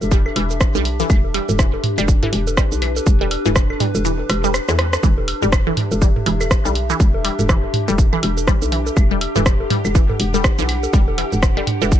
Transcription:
Already playing: D4 G4 E5
0.01 E1, low bongo, shaker
0.11 G3, kick, shaker
0.26 low bongo, high woodblock
0.36 E1 E3, open hi-hat, high woodblock
0.51 low bongo, shaker
0.61 kick, cross-stick, shaker
0.75 B1 G3, low bongo, shaker
0.85 open hi-hat
1.00 E3, low bongo, shaker
1.10 E1, kick, high woodblock, shaker
1.24 low bongo
1.34 G3, open hi-hat, high woodblock
1.49 E1, mid tom, low bongo, shaker
1.55 B4
1.59 E3, kick, cross-stick, shaker
1.74 low bongo
1.84 mid tom, open hi-hat
1.98 E1 G3, low bongo, high woodblock, shaker
2.08 kick, shaker
2.23 E3, mid tom, low bongo
2.33 E1, open hi-hat
2.47 low bongo, shaker
2.57 G3, kick, cross-stick, shaker
2.72 B1, low bongo, shaker
2.82 E3, open hi-hat, high woodblock
2.96 low bongo, shaker
3.06 E1, kick, shaker
3.21 G3, low bongo
3.31 open hi-hat, high woodblock
3.46 E1 E3, mid tom, low bongo, shaker
3.56 kick, cross-stick, shaker
3.70 low bongo, high woodblock
3.80 G3, mid tom, open hi-hat, shaker
3.95 E1, low bongo, shaker
4.05 E3, shaker
4.19 low bongo
4.30 E1, cross-stick, open hi-hat, high woodblock, shaker
4.44 G3, low bongo, shaker
4.54 cross-stick, high woodblock, shaker
4.69 E2 E3, cross-stick, low bongo, shaker
4.79 cross-stick, open hi-hat
4.93 cross-stick, low bongo, shaker
5.03 E1 E3 G4, kick, shaker
5.18 low bongo
5.28 open hi-hat, high woodblock
5.42 E1 G3, mid tom, low bongo, shaker
5.48 E5
5.52 kick, cross-stick, high woodblock, shaker
5.67 E3, low bongo
5.77 mid tom, open hi-hat
5.92 E1, low bongo, shaker
6.02 G3, kick, shaker
6.16 mid tom, low bongo
6.26 E1 E3, open hi-hat
6.41 low bongo, high woodblock, shaker
6.51 kick, cross-stick, shaker
6.65 B1 G3, low bongo, shaker
6.75 open hi-hat
6.90 E3, low bongo, shaker
7.00 E1, kick, shaker
7.14 low bongo
7.24 G3, open hi-hat, high woodblock
7.39 E1, mid tom, low bongo, shaker
7.49 E3, kick, cross-stick, shaker
7.64 low bongo
7.74 mid tom, open hi-hat
7.88 E1 G3, low bongo, shaker
7.98 kick, shaker
8.13 E3, low bongo, high woodblock
8.23 E1, open hi-hat, high woodblock
8.37 low bongo, shaker
8.47 G3, kick, cross-stick, shaker
8.62 B1, low bongo, shaker
8.72 E3, open hi-hat
8.86 low bongo, shaker
8.97 E1, kick, high woodblock, shaker
9.11 G3, low bongo
9.21 open hi-hat, high woodblock
9.36 E1 E3, mid tom, low bongo, shaker
9.41 F#5
9.46 kick, cross-stick, shaker
9.60 low bongo
9.70 G3, mid tom, open hi-hat
9.85 E1, low bongo, high woodblock, shaker
9.95 E3, kick, shaker
10.10 mid tom, low bongo
10.20 E1, open hi-hat
10.34 G3, low bongo, shaker
10.44 kick, cross-stick, shaker
10.59 B1 E3, low bongo, shaker
10.69 open hi-hat, high woodblock
10.83 low bongo, shaker
10.93 E1 G3, kick, shaker
11.08 low bongo
11.18 E3, open hi-hat, high woodblock
11.32 E1, mid tom, low bongo, shaker
11.43 kick, cross-stick, shaker
11.57 G3, low bongo, high woodblock
11.67 mid tom, open hi-hat
11.82 E1 E3, low bongo, shaker
11.92 kick, shaker

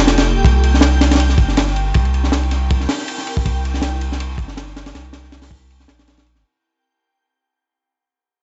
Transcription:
Already playing: F1 A#3 F4 G4 A4 G5 G6
0.07 snare, ride
0.18 snare, ride
0.36 D1
0.45 C2 C4 E4 A#4, kick, ride
0.63 ride
0.74 snare
0.81 snare, ride
1.01 snare, ride
1.11 snare, ride
1.15 snare, ride
1.20 ride
1.29 snare
1.38 G1, kick, ride
1.48 snare
1.57 snare, ride
1.68 snare
1.76 ride
1.94 C2, kick, ride
2.05 ride
2.14 ride
2.24 snare
2.32 snare, ride
2.43 ride
2.51 snare, ride
2.70 kick, ride
2.80 snare
2.89 snare, open hi-hat
2.98 snare
3.08 ride
3.18 snare
3.27 ride
3.37 kick
3.46 C2, kick, ride
3.65 ride
3.74 snare
3.82 snare, ride
4.01 ride
4.12 snare
4.20 ride
4.38 G1, kick, ride
4.48 snare
4.57 snare, ride
4.67 snare
4.76 snare, ride
4.86 snare, ride
4.95 C2, snare, ride
5.04 ride
5.13 snare, ride
5.24 snare
5.32 snare, ride
5.42 snare, open hi-hat
5.51 kick, ride
5.70 ride
5.80 snare
5.88 A#1, snare, ride
5.99 snare, ride
6.08 snare, ride
6.17 snare, ride
6.26 ride
6.35 G1, snare

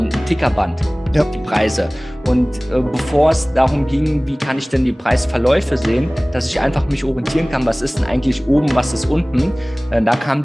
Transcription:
Already playing: C#2 C#3 B3 E4 D#5 E5
0.11 F#4, finger snap, snare, closed hi-hat
0.37 E4
0.46 E2, kick, closed hi-hat
0.50 G#4
0.81 F#1 F#3 E4 G#4, kick, closed hi-hat
0.87 B4
1.06 kick
1.16 F#3 E4 F#4 G#4
1.20 B4, closed hi-hat
1.53 D#2 D#3 C#4 G4, finger snap, snare, closed hi-hat
1.58 E5
1.91 D#1, closed hi-hat
2.24 G#1 G#3 D#4 F#4, kick, closed hi-hat
2.29 B4
2.61 closed hi-hat
2.82 G#3 D#4 F#4
2.86 B4
2.95 C2 C3 C4 E4, closed hi-hat
2.99 B4, finger snap, snare
3.19 E3 C4 E4
3.23 B4
3.31 B1, kick, closed hi-hat
3.66 B1 B2 B3, kick, closed hi-hat
3.71 D#4 A4
3.79 A#4
4.06 closed hi-hat
4.40 finger snap, snare, closed hi-hat
4.74 kick, closed hi-hat
5.10 C#2 C#3 B3 E4, kick, closed hi-hat
5.15 D#5
5.46 closed hi-hat
5.66 C#3 B3 E4
5.71 D#5
5.82 finger snap, snare, closed hi-hat
6.05 C#3 B3 E4
6.10 D5
6.16 D#2 D#5, kick, closed hi-hat
6.52 F#1 F#3 E4 G#4, closed hi-hat
6.56 B4
6.77 kick
6.91 closed hi-hat
7.22 D#1 D#3 C#4 G4, closed hi-hat
7.27 E5, finger snap, snare
7.61 closed hi-hat
7.94 G#1 G#3 D#4 F#4, kick, closed hi-hat
7.99 B4
8.32 closed hi-hat
8.53 G#3 D#4 F#4
8.57 B4
8.66 C2 C3 C4 E4, closed hi-hat
8.71 B4, finger snap, snare
8.89 E3 C4 E4
8.94 A4
9.03 B1, kick, closed hi-hat
9.38 B1 B2 B3 D#4, kick, closed hi-hat
9.42 A#4
9.77 closed hi-hat
10.11 D#5 G#5, finger snap, snare, closed hi-hat

